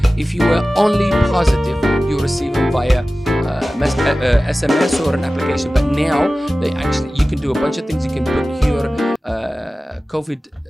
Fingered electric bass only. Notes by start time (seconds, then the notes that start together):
0.04 A1
0.40 A#1
0.94 A#1
1.12 C2
1.48 D2
1.83 G1
2.19 F1
2.55 A1
2.73 F1
2.90 G1
3.27 A1
3.81 C2
3.98 G1
4.33 A#1
5.06 F2
5.76 D2
6.49 F2
6.85 D2
7.19 D2
7.92 D#2
8.62 D2